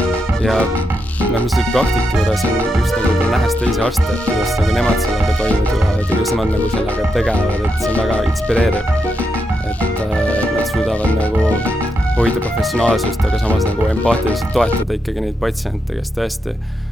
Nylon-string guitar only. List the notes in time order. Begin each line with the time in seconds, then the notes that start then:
Already playing: D#4
0.00 F#4 A#4
0.59 D4 F4 A#4
1.20 D4 F4 G#4
1.82 D#4 F#4 A#4
2.43 D#4 F#4 A#4
3.05 D4 F4 A#4
3.66 D4 F4 A#4
4.27 D#4 F#4 A#4
4.88 D#4 F#4 A#4
5.50 D#4 F#4 A#4
6.11 D#4 F#4 A#4
6.58 D#4 F#4 A#4
6.74 D#4 F#4 A#4
7.34 D#4 F#4 A#4
7.80 D#4 F#4 A#4
7.95 D#4 F#4 A#4
8.58 D#4 F#4 A#4
9.04 D#4 F#4 A#4
9.18 D#4 F#4 A#4
9.80 D#4 F#4 A#4
10.27 D4 F4 A#4
10.42 D4 F4 A#4
11.03 D4 F4 A#4
11.50 D#4 F#4 A#4
11.65 D#4 F#4 A#4
12.26 D#4 F#4 A#4
12.73 D#4 F#4 A#4
12.88 D#4 F#4 A#4
13.49 D#4 F#4 A#4
13.96 D#4 F#4 A#4
14.11 D#4 F#4 A#4
14.72 D#4 F#4 A#4